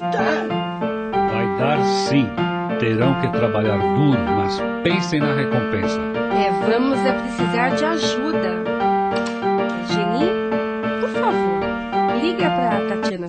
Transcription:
0.00 0.12 F3 medium
0.00 0.12 F4 medium
0.00 0.13 F5 medium
0.18 0.44 A3 medium
0.18 0.44 A4 medium
0.18 0.44 D5 medium
0.50 0.76 F3 medium
0.50 0.76 F4 medium
0.50 0.76 F5 medium
0.81 1.07 A3 medium
0.81 1.07 A4 medium
0.81 1.07 D5 medium
1.12 1.25 G3 medium
1.12 1.26 G4 medium
1.12 1.26 G5 medium
1.28 1.54 G3 medium
1.28 1.54 G4 medium
1.28 1.54 G5 medium
1.59 1.72 A#3 medium
1.59 1.72 A#4 medium
1.59 1.73 D5 medium
1.75 2.01 G3 medium
1.75 2.01 G4 medium
1.75 2.01 G5 medium
2.06 2.32 A#3 medium
2.06 2.32 A#4 medium
2.06 2.32 D5 medium
2.37 2.63 F3 medium
2.37 2.64 F4 medium
2.37 2.64 F5 medium
2.69 2.95 A3 medium
2.69 2.95 A4 medium
2.69 2.95 D5 medium
3.01 3.27 F3 medium
3.01 3.27 F4 medium
3.01 3.27 F5 medium
3.33 3.59 A3 medium
3.33 3.59 A4 medium
3.33 3.59 D5 medium
3.64 3.77 G3 medium
3.64 3.77 G4 medium
3.64 3.77 G5 medium
3.80 4.05 G3 medium
3.80 4.05 G4 medium
3.80 4.06 G5 medium
4.12 4.24 A#3 medium
4.12 4.24 A#4 medium
4.12 4.24 D5 medium
4.26 4.52 G3 medium
4.26 4.52 G4 medium
4.26 4.53 G5 medium
4.58 4.84 A#3 medium
4.58 4.84 A#4 medium
4.58 4.84 D5 medium
4.90 5.02 F3 medium
4.90 5.03 F4 medium
4.90 5.02 F5 medium
5.21 5.46 A3 medium
5.21 5.46 A4 medium
5.21 5.46 D5 medium
5.51 5.77 A3 medium
5.51 5.77 A4 medium
5.51 5.77 D5 medium
5.82 6.08 A3 medium
5.82 6.08 A4 medium
5.82 6.09 D5 medium
6.14 6.27 A#3 medium
6.14 6.27 A#4 medium
6.14 6.27 D5 medium
6.30 6.56 G3 medium
6.30 6.56 G4 medium
6.30 6.56 G5 medium
6.61 6.86 A#3 medium
6.61 6.87 A#4 medium
6.61 6.87 D5 medium
6.92 7.05 G3 medium
6.92 7.05 G4 medium
6.92 7.06 G5 medium
7.07 7.33 A#3 medium
7.07 7.33 A#4 medium
7.07 7.34 D5 medium
7.38 7.64 F3 loud
7.38 7.65 F4 medium
7.38 7.65 F5 loud
7.70 7.96 A3 medium
7.70 7.96 A4 medium
7.70 7.96 D5 medium
8.02 8.28 A3 medium
8.02 8.28 A4 medium
8.02 8.28 D5 medium
8.33 8.59 A3 medium
8.33 8.59 A4 medium
8.33 8.59 D5 medium
8.65 8.78 A#3 medium
8.65 8.78 A#4 medium
8.65 8.78 D5 medium
8.80 9.06 G3 medium
8.80 9.05 G4 medium
8.80 9.06 G5 medium
9.11 9.37 A#3 medium
9.11 9.37 A#4 medium
9.11 9.37 D5 medium
9.42 9.55 G3 medium
9.42 9.55 G4 medium
9.42 9.55 G5 medium
9.58 9.84 A#3 medium
9.58 9.84 A#4 medium
9.58 9.84 D5 medium
9.89 10.15 F3 medium
9.89 10.15 F4 medium
9.89 10.15 F5 medium
10.20 10.46 A3 medium
10.20 10.46 A4 medium
10.20 10.46 D5 medium
10.51 10.77 A3 medium
10.51 10.77 A4 medium
10.51 10.78 D5 medium
10.83 11.09 A3 medium
10.83 11.09 A4 medium
10.83 11.09 D5 medium
11.14 11.27 A#3 medium
11.14 11.27 A#4 medium
11.14 11.27 D5 medium
11.30 11.56 G3 medium
11.30 11.56 G4 medium
11.30 11.56 G5 medium
11.61 11.87 A#3 medium
11.61 11.87 A#4 medium
11.61 11.87 D5 medium
11.92 12.05 G3 medium
11.92 12.05 G4 medium
11.92 12.06 G5 medium
12.08 12.34 A#3 medium
12.08 12.34 A#4 medium
12.08 12.34 D5 medium
12.39 12.65 F3 medium
12.39 12.65 F4 loud
12.39 12.65 F5 loud
12.71 12.96 A3 medium
12.71 12.97 A4 medium
12.71 12.97 D5 medium
13.03 13.11 A3 medium
13.03 13.11 A4 medium
13.03 13.11 D5 medium

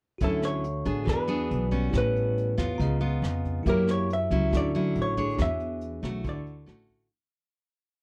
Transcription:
0.18 0.82 D2 medium
0.18 1.05 D3 medium
0.18 0.64 F#3 soft
0.18 0.65 C#4 medium
0.18 1.03 F#4 soft
0.18 1.05 A4 soft
0.18 kick medium
0.18 closed hi-hat soft
0.22 0.65 E4 medium
0.22 0.45 A4 medium
0.22 1.06 C#5 soft
0.22 1.08 E5 soft
0.42 1.09 C#5 medium
0.42 cross-stick medium
0.42 closed hi-hat soft
0.64 closed hi-hat soft
0.85 1.06 A1 medium
0.85 1.25 B3 medium
0.85 1.25 D4 medium
0.85 1.25 G#4 medium
0.85 kick soft
0.85 closed hi-hat soft
1.04 1.47 E2 medium
1.04 1.71 E3 medium
1.04 1.90 F#4 soft
1.04 1.91 G#4 soft
1.04 kick medium
1.04 cross-stick medium
1.04 closed hi-hat soft
1.08 1.92 B4 soft
1.08 1.96 B4 medium
1.08 1.93 D5 medium
1.28 1.68 B3 medium
1.28 1.68 D4 medium
1.28 1.68 G#4 medium
1.28 closed hi-hat soft
1.51 1.91 B1 medium
1.51 closed hi-hat soft
1.71 2.54 G3 medium
1.71 2.54 B3 medium
1.71 2.55 C#4 medium
1.71 kick soft
1.71 closed hi-hat soft
1.90 2.54 A1 loud
1.90 2.77 A2 soft
1.90 2.76 E4 soft
1.90 2.77 G4 soft
1.90 kick medium
1.90 cross-stick medium
1.90 closed hi-hat soft
1.94 2.78 B4 soft
1.94 3.42 B4 medium
1.94 2.79 C#5 medium
2.16 closed hi-hat soft
2.38 closed hi-hat soft
2.58 2.78 E2 medium
2.58 2.97 B3 medium
2.58 2.98 F4 medium
2.58 kick soft
2.58 cross-stick medium
2.58 closed hi-hat soft
2.75 3.62 F4 medium
2.75 3.63 A#5 medium
2.80 3.20 C#2 medium
2.80 3.64 C#3 medium
2.80 3.65 D#5 medium
2.80 kick medium
2.80 closed hi-hat soft
3.01 3.62 B3 medium
3.01 3.62 F4 medium
3.01 closed hi-hat soft
3.22 3.62 F2 medium
3.22 cross-stick medium
3.22 closed hi-hat soft
3.45 kick soft
3.45 closed hi-hat soft
3.63 4.26 F#2 medium
3.63 4.30 F#3 soft
3.63 4.09 A#3 medium
3.63 4.49 E4 soft
3.63 4.50 G4 soft
3.63 kick medium
3.63 closed hi-hat soft
3.67 4.09 E4 medium
3.67 4.09 G4 medium
3.67 4.51 A#4 soft
3.67 3.90 A#4 medium
3.67 4.52 C#5 medium
3.87 4.11 C#5 medium
3.87 cross-stick medium
3.87 closed hi-hat soft
4.10 4.55 E5 medium
4.10 closed hi-hat soft
4.31 4.50 C#2 medium
4.31 4.70 F#3 medium
4.31 4.71 C#4 medium
4.31 4.71 E4 medium
4.31 kick soft
4.31 closed hi-hat soft
4.50 4.92 D2 medium
4.50 5.36 D3 medium
4.50 5.35 E4 soft
4.50 5.36 F#4 soft
4.50 5.37 A4 soft
4.50 kick medium
4.50 cross-stick medium
4.50 closed hi-hat soft
4.55 4.99 D5 medium
4.55 5.38 C#6 medium
4.74 5.14 F#3 medium
4.74 5.14 C#4 medium
4.74 5.14 E4 medium
4.74 closed hi-hat soft
4.95 5.35 A1 medium
4.95 closed hi-hat soft
5.02 5.41 C#5 medium
5.17 5.99 D4 medium
5.17 5.99 G#4 medium
5.17 6.00 C#5 medium
5.17 kick soft
5.17 closed hi-hat soft
5.36 5.99 E2 loud
5.36 6.21 D4 soft
5.36 6.22 F#4 soft
5.36 6.23 G#4 soft
5.36 kick medium
5.36 cross-stick medium
5.36 closed hi-hat soft
5.40 6.23 E3 soft
5.40 6.24 C#5 medium
5.40 6.28 E5 medium
5.60 closed hi-hat soft
5.81 closed hi-hat soft
6.03 6.23 B1 medium
6.03 6.63 A3 medium
6.03 6.64 F#4 medium
6.03 kick soft
6.03 cross-stick medium
6.03 closed hi-hat soft
6.21 6.64 D2 medium
6.21 7.08 D3 medium
6.21 7.07 E4 soft
6.21 7.08 F#4 soft
6.21 7.09 A4 soft
6.21 kick medium
6.21 closed hi-hat soft
6.27 6.87 D5 medium
6.27 7.10 C#6 medium
6.46 closed hi-hat soft
6.66 7.07 A1 medium
6.66 7.06 A3 soft
6.66 7.06 C#4 medium
6.66 7.06 F#4 medium
6.66 cross-stick medium
6.66 closed hi-hat soft
6.89 kick soft
6.89 closed hi-hat soft

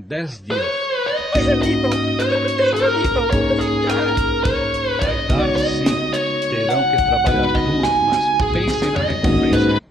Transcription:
0.51 0.96 C#5 medium
0.96 1.09 B4 medium
1.06 1.59 D#5 medium
1.35 3.28 G#2 medium
1.35 3.29 A#3 medium
1.35 3.29 C#4 medium
1.35 3.29 D#4 medium
1.35 3.29 F#4 medium
1.35 kick medium
1.35 closed hi-hat medium
1.62 2.21 D#5 medium
1.62 closed hi-hat medium
1.92 cross-stick medium
1.92 closed hi-hat medium
2.19 2.73 C#5 medium
2.19 closed hi-hat soft
2.48 closed hi-hat medium
2.74 3.30 A#4 medium
2.74 closed hi-hat soft
3.04 kick medium
3.04 closed hi-hat soft
3.30 5.25 G#2 soft
3.30 5.26 A#3 soft
3.30 5.26 C#4 soft
3.30 5.26 D#4 soft
3.30 5.27 G#4 medium
3.30 3.57 C#5 medium
3.30 kick medium
3.30 closed hi-hat medium
3.59 3.89 G#4 medium
3.59 closed hi-hat medium
3.87 4.43 A#4 medium
3.87 cross-stick medium
3.87 closed hi-hat medium
4.17 kick medium
4.17 closed hi-hat soft
4.44 4.90 C#5 medium
4.44 kick medium
4.44 closed hi-hat medium
4.74 closed hi-hat soft
4.90 5.02 B4 medium
4.99 5.55 D#5 medium
4.99 kick medium
4.99 closed hi-hat soft
5.29 7.22 C#3 medium
5.29 7.23 G#3 soft
5.29 7.23 B3 medium
5.29 7.23 D#4 soft
5.29 7.23 F#4 medium
5.29 kick medium
5.29 closed hi-hat soft
5.56 6.15 D#5 medium
5.56 closed hi-hat soft
5.86 snare medium
5.86 closed hi-hat medium
6.13 6.71 C#5 medium
6.13 closed hi-hat medium
6.42 closed hi-hat medium
6.69 7.28 F#5 medium
6.69 closed hi-hat medium
6.98 kick medium
6.98 closed hi-hat medium
7.26 9.20 C#3 soft
7.26 9.20 G#3 medium
7.26 9.20 B3 soft
7.26 9.20 D#4 medium
7.26 9.20 F#4 medium
7.26 7.55 B4 medium
7.26 kick medium
7.26 closed hi-hat medium
7.55 7.84 D#5 medium
7.55 kick soft
7.83 8.64 G#5 medium
7.83 snare soft
8.12 snare soft
8.39 8.93 G#4 medium
8.39 kick medium
8.39 mid tom medium
8.54 mid tom medium
8.68 snare medium
8.82 snare medium
8.96 9.54 D#5 medium
8.96 floor tom medium
9.10 floor tom medium
9.23 9.37 G#1 medium
9.23 9.68 A#3 medium
9.23 9.69 C#4 medium
9.23 9.69 D#4 medium
9.23 9.69 F#4 medium
9.23 kick medium
9.23 crash medium
9.51 9.76 G#2 medium
9.51 9.78 B4 medium
9.51 closed hi-hat medium

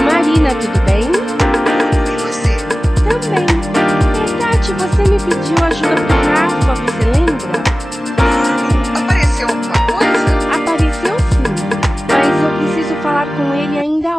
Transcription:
0.00 1.37 A#3 medium
0.00 1.62 A#3 medium
0.00 1.37 C4 medium
0.00 1.37 D4 medium
0.00 1.62 D4 medium
0.00 1.38 F4 medium
0.00 1.38 A4 medium
0.00 1.62 A4 medium
0.00 1.62 C5 medium
0.10 shaker medium
0.23 shaker medium
0.35 kick loud
0.35 shaker medium
0.49 shaker medium
0.62 shaker medium
0.75 kick medium
0.75 shaker soft
0.88 kick loud
0.88 shaker medium
1.01 shaker soft
1.14 cross-stick medium
1.14 shaker medium
1.28 shaker soft
1.40 1.64 A#3 medium
1.40 1.66 C4 medium
1.40 1.65 D4 medium
1.40 1.66 F4 medium
1.40 1.66 G4 medium
1.40 kick medium
1.40 clap medium
1.40 shaker medium
1.54 cross-stick loud
1.54 shaker medium
1.66 6.06 D#3 medium
1.66 6.06 G3 medium
1.66 3.71 A#3 medium
1.66 3.71 D4 medium
1.66 3.71 D#4 medium
1.66 6.06 F4 medium
1.66 3.71 F4 medium
1.66 3.72 G4 medium
1.66 3.73 D5 medium
1.66 cross-stick loud
1.66 shaker medium
1.80 cross-stick loud
1.80 shaker medium
1.92 kick loud
1.92 shaker medium
2.06 shaker medium
2.19 shaker loud
2.32 shaker medium
2.44 kick loud
2.44 shaker medium
2.58 shaker medium
2.70 cross-stick medium
2.70 shaker medium
2.84 kick medium
2.84 shaker medium
2.97 kick loud
2.97 shaker medium
3.10 cross-stick medium
3.10 shaker medium
3.22 shaker loud
3.37 cross-stick medium
3.37 shaker medium
3.49 kick loud
3.49 clap medium
3.49 shaker medium
3.63 shaker medium
3.74 5.79 A#3 medium
3.74 5.80 D4 medium
3.74 5.80 D#4 medium
3.74 5.80 F4 medium
3.74 5.80 G4 medium
3.74 8.15 C5 medium
3.74 shaker medium
3.89 shaker medium
4.01 kick loud
4.01 shaker medium
4.14 shaker medium
4.27 shaker medium
4.40 shaker medium
4.53 kick medium
4.53 shaker medium
4.67 shaker medium
4.79 shaker medium
4.92 kick medium
4.92 shaker medium
5.05 kick loud
5.05 shaker medium
5.19 shaker medium
5.31 cross-stick medium
5.31 shaker loud
5.45 shaker medium
5.57 kick medium
5.57 clap medium
5.57 shaker medium
5.71 cross-stick loud
5.71 shaker medium
5.83 6.07 A#3 medium
5.83 6.10 D4 soft
5.83 6.10 D#4 soft
5.83 6.09 F4 soft
5.83 6.10 A4 medium
5.83 cross-stick loud
5.83 shaker medium
5.97 cross-stick loud
5.97 shaker medium
6.09 8.14 A#3 medium
6.09 9.97 A#3 medium
6.09 8.14 C4 medium
6.09 6.16 C#4 medium
6.09 9.97 D4 medium
6.09 8.15 F4 medium
6.09 8.15 A4 medium
6.09 9.97 A5 medium
6.09 kick loud
6.09 shaker medium
6.16 8.18 D4 medium
6.23 shaker medium
6.36 shaker loud
6.49 shaker medium
6.61 kick loud
6.61 shaker medium
6.76 shaker medium
6.88 cross-stick medium
6.88 shaker medium
7.01 kick medium
7.01 shaker soft
7.14 kick loud
7.14 shaker medium
7.27 cross-stick medium
7.27 shaker medium
7.40 shaker loud
7.54 cross-stick medium
7.54 shaker medium
7.66 kick loud
7.66 clap medium
7.66 shaker medium
7.80 shaker medium
7.92 shaker medium
8.06 shaker medium
8.18 9.97 A#3 medium
8.18 9.97 C4 medium
8.18 8.25 C#4 medium
8.18 9.98 F4 medium
8.18 9.98 A#4 medium
8.18 12.06 D5 medium
8.18 kick loud
8.18 shaker medium
8.25 9.99 D4 medium
8.32 shaker medium
8.44 shaker loud
8.58 shaker medium
8.70 kick medium
8.70 shaker medium
8.84 shaker medium
8.96 shaker medium
9.10 kick medium
9.10 shaker medium
9.23 kick loud
9.23 shaker medium
9.36 shaker medium
9.48 cross-stick medium
9.48 shaker loud
9.63 shaker medium
9.75 9.99 A#5 medium
9.75 kick loud
9.75 clap medium
9.75 shaker medium
9.89 cross-stick loud
9.89 shaker medium
10.00 13.83 D#3 medium
10.00 13.83 G3 medium
10.00 12.05 A#3 medium
10.00 12.06 D4 medium
10.00 12.06 D#4 medium
10.00 13.83 F4 medium
10.00 12.06 F4 medium
10.00 12.07 G4 medium
10.00 10.26 F5 medium
10.00 cross-stick loud
10.00 shaker medium
10.15 cross-stick loud
10.15 shaker medium
10.27 kick loud
10.27 shaker medium
10.40 shaker medium
10.53 shaker loud
10.67 shaker medium
10.79 kick loud
10.79 shaker medium
10.93 shaker medium
11.05 cross-stick medium
11.05 shaker medium
11.18 kick medium
11.18 shaker medium
11.31 kick loud
11.31 shaker medium
11.45 cross-stick medium
11.45 shaker soft
11.57 shaker loud
11.71 cross-stick medium
11.71 shaker medium
11.83 kick medium
11.83 clap medium
11.83 shaker medium
11.98 shaker medium
12.09 13.83 A#3 medium
12.09 13.83 D4 medium
12.09 13.83 D#4 medium
12.09 13.83 F4 medium
12.09 13.83 G4 medium
12.09 13.83 D5 medium
12.09 shaker medium
12.23 shaker medium

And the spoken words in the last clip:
Marina, tudo bem? Tudo, e você? Também. É, Tati, você me pediu ajuda pro Rafa, você lembra? Claro, apareceu alguma coisa? Apareceu sim, mas eu preciso falar com ele ainda